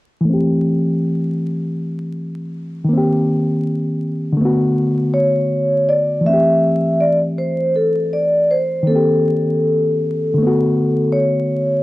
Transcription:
0.21 E3
0.25 A3
0.30 C4
0.34 G4
2.84 D#3
2.89 A#3
2.93 C4
2.97 G4
4.32 D3
4.37 A3
4.41 B3
4.45 F#4
5.14 C#5
5.89 D5
6.21 E3
6.25 A3 E5
6.29 C4
6.33 G4
7.00 D5
7.38 C5
7.76 A4
8.13 D5
8.51 C5
8.83 D#3
8.87 A#3 A4
8.92 C4
8.96 G4
10.34 D3
10.38 A3
10.42 B3
10.47 F#4
11.12 C#5

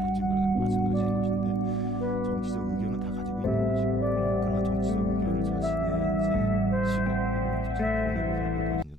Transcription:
Already playing: A1 G3 D4 F#4 F#5
0.21 F#5
0.55 A1 B3 D4
0.60 F#4
0.93 D5
2.00 B4
3.44 A1 G3 A3 C4 C5 E5 F#5
3.48 G4
4.01 D5
4.16 C4
4.89 A3
5.26 E3
5.62 E5
6.00 E5
6.34 A1 A3
6.71 C5
7.06 C4
7.79 A3 E5
8.15 E3

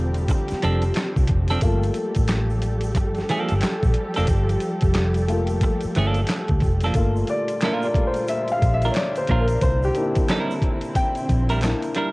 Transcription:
Already playing: E1 D3 F3 G3 A3 C4 D4 G4 A4 A#4
0.14 closed hi-hat, shaker
0.28 muted clean electric guitar stroke, kick, closed hi-hat, shaker
0.48 snare, closed hi-hat, shaker
0.52 muted fingered electric bass stroke
0.62 F1 F3 C4 D4 A4, closed hi-hat, shaker
0.82 closed hi-hat, shaker
0.94 finger snap, snare, clap, closed hi-hat, shaker
1.16 C2, kick, shaker
1.27 F1, kick, closed hi-hat
1.48 C4 D4 A4, snare, closed hi-hat, shaker
1.52 F3
1.61 G1 F3 G3 A3 A#3 F4 G4 A4, kick, closed hi-hat, shaker
1.83 closed hi-hat, shaker
1.94 closed hi-hat, shaker
2.15 A1, kick, closed hi-hat, shaker
2.28 finger snap, snare, clap, closed hi-hat, shaker
2.50 shaker
2.62 closed hi-hat, shaker
2.81 closed hi-hat, shaker
2.95 G1, muted clean electric guitar stroke, kick, closed hi-hat, shaker
3.15 snare, closed hi-hat, shaker
3.29 F3 A#3 D4 A4, closed hi-hat, shaker
3.49 G1, closed hi-hat, shaker
3.61 finger snap, muted fingered electric bass stroke, snare, clap, closed hi-hat, shaker
3.83 A#1, kick, shaker
3.94 closed hi-hat
4.14 F3 A#3 D4 A4, snare, closed hi-hat, shaker
4.18 F1
4.27 G1, kick, closed hi-hat, shaker
4.49 closed hi-hat, shaker
4.60 closed hi-hat, shaker
4.81 F1, kick, closed hi-hat, shaker
4.94 finger snap, snare, clap, closed hi-hat, shaker
5.14 closed hi-hat, shaker
5.28 A3 A#3 F4, closed hi-hat, shaker
5.47 closed hi-hat, shaker
5.61 muted clean electric guitar stroke, kick, closed hi-hat, shaker
5.81 closed hi-hat, shaker
5.85 muted fingered electric bass stroke
5.95 G1 F3 A#3 D4 A4, closed hi-hat, shaker
6.14 closed hi-hat, shaker
6.27 finger snap, snare, clap, closed hi-hat, shaker
6.48 D2, kick, closed hi-hat, shaker
6.60 F1, kick, closed hi-hat, shaker
6.80 A4, snare, closed hi-hat, shaker
6.85 F3 A#3 D4
6.94 G1 A#2 D3 G3 A3 A#3 F4, kick, closed hi-hat, shaker
7.16 shaker
7.27 D5, closed hi-hat, shaker
7.48 closed hi-hat, shaker
7.61 A#3 D4 A#4, finger snap, snare, clap, closed hi-hat, shaker
7.65 F4 A#4
7.83 D5, shaker
7.95 A3 A#3 F4, kick, closed hi-hat
8.07 C5
8.14 closed hi-hat, shaker
8.28 E5, closed hi-hat, shaker
8.48 closed hi-hat, shaker
8.52 F5
8.62 A#1, kick, closed hi-hat, shaker
8.74 E5
8.82 F4 A#4, closed hi-hat, shaker
8.86 A#3 D4
8.91 C#5, closed hi-hat
8.95 D5, finger snap, snare, clap, shaker
9.16 C5, closed hi-hat, shaker
9.28 A#1 A#3 D4 F4 A#4, kick, closed hi-hat
9.41 A#4
9.48 closed hi-hat, shaker
9.61 C2 C4 E4 C5, kick, closed hi-hat, shaker
9.83 G4, shaker
9.95 A#3 D4 E4, closed hi-hat, shaker
10.15 kick, closed hi-hat, shaker
10.28 G3 D4 E4 A#4, finger snap, snare, clap, closed hi-hat, shaker
10.51 shaker
10.62 kick, closed hi-hat
10.81 closed hi-hat, shaker
10.95 G5, kick, closed hi-hat, shaker
11.15 closed hi-hat, shaker
11.29 A#1, kick, closed hi-hat, shaker
11.49 G3 D4 E4 A#4, closed hi-hat, shaker
11.61 A#3 D4 E4, finger snap, snare, clap, closed hi-hat, shaker
11.82 closed hi-hat, shaker
11.95 G3 D4 E4 A#4, closed hi-hat

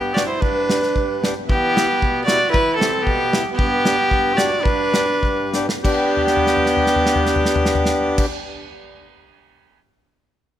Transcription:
Already playing: G2 B3 G4
0.14 B3 D4 F#4 G4 D5, snare
0.26 E4 C5
0.40 G2 D4 B4, kick
0.68 B3 D4 G4, snare
0.82 snare
0.94 G2, kick
1.21 B3 D4 G4, snare
1.46 E3 B3 G4, kick
1.74 B3 E4 G4, snare, hi-hat pedal
2.01 B2, kick
2.24 B3 E4 F#4 D5, snare, hi-hat pedal
2.29 G4
2.50 E3 E4 B4
2.54 kick
2.76 B3 C4 E4 A4
2.80 G4, snare, hi-hat pedal
3.02 B2 B3 G4
3.07 kick
3.31 B3 E4 G4, snare, hi-hat pedal
3.54 B3 G4
3.58 G2, kick
3.85 B3 D4 G4, snare, hi-hat pedal
4.09 G2, kick
4.34 F#4 D5
4.38 B3 D4 G4, snare, hi-hat pedal
4.62 G2 D4 B4, kick
4.92 B3 D4 G4, snare, hi-hat pedal
5.23 G2, kick
5.52 B3 D4 G4, snare, hi-hat pedal
5.69 snare
5.83 B3 D4 G4, kick, crash
6.17 floor tom
6.27 snare
6.37 floor tom
6.46 snare
6.57 floor tom
6.66 snare
6.77 floor tom
6.86 snare
6.96 floor tom
7.06 snare
7.16 floor tom
7.26 snare
7.36 floor tom
7.45 snare
7.56 floor tom
7.66 snare
7.75 floor tom
7.85 snare
8.18 kick, crash

